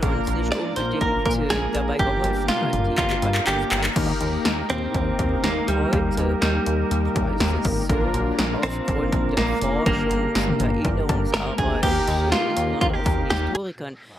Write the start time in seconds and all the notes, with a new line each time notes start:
0.03 A#1 A#3 D4 F4 A#4, kick, closed hi-hat
0.27 A#1, closed hi-hat
0.52 D5, snare, closed hi-hat
0.76 A#1 C5, closed hi-hat
1.01 A#1 A#4, kick, closed hi-hat
1.26 A#2 A#4, kick, closed hi-hat
1.50 A#1 G#4, snare, closed hi-hat
1.75 A#1, closed hi-hat
1.99 G1 A#3 D4 G4 A#4, kick, closed hi-hat
2.24 G1, closed hi-hat
2.48 F4, snare, closed hi-hat
2.61 mid tom
2.73 G1, closed hi-hat, mid tom
2.98 G1 F4, kick, clap, closed hi-hat
3.10 clap
3.22 G2, closed hi-hat
3.35 clap
3.47 G1 G4, clap, closed hi-hat
3.71 G1, clap, closed hi-hat
3.84 clap
3.96 D#2 A#3 D#4 G4 A#4, kick, closed hi-hat, crash
4.21 D#2, closed hi-hat
4.45 D#2, snare, closed hi-hat
4.70 D#2 C4, closed hi-hat
4.94 D#2, kick, closed hi-hat
5.19 D#2, kick, closed hi-hat
5.44 D#2 A#3, snare, closed hi-hat
5.68 D2 G3, closed hi-hat
5.93 D#2, kick, closed hi-hat
6.17 D#2, closed hi-hat
6.42 D#2 G3, snare, closed hi-hat
6.66 D#2, closed hi-hat
6.91 D#2, closed hi-hat
7.16 D#2, kick, closed hi-hat
7.40 D#2, snare, closed hi-hat
7.65 G#1, kick, closed hi-hat
7.89 A#1 A#3 D4 F4 A#4, kick, closed hi-hat
8.14 A#1, closed hi-hat
8.39 A#1, snare, closed hi-hat
8.63 A#1 C4, closed hi-hat
8.88 A#1, kick, closed hi-hat
9.12 A#1, kick, closed hi-hat
9.37 A#1 A#3, snare, closed hi-hat
9.61 F1, closed hi-hat
9.86 G1 A#3 D4 G4 A#4, kick, closed hi-hat
10.11 G1, closed hi-hat
10.35 G1, snare, closed hi-hat
10.48 mid tom
10.60 G1, closed hi-hat, mid tom
10.85 G1, kick, closed hi-hat
11.09 G1, kick, closed hi-hat, cowbell
11.34 G1 A#4, snare, closed hi-hat
11.58 D2 G#4, kick, closed hi-hat
11.83 D#2 A#3 D#4 G4 A#4, kick, closed hi-hat, crash
12.07 D#2, closed hi-hat
12.32 F4, snare, closed hi-hat
12.57 D#2, closed hi-hat
12.81 D#2 F4, kick, closed hi-hat
12.93 G4
13.06 D#2, kick, closed hi-hat
13.30 D#2 G4, snare, closed hi-hat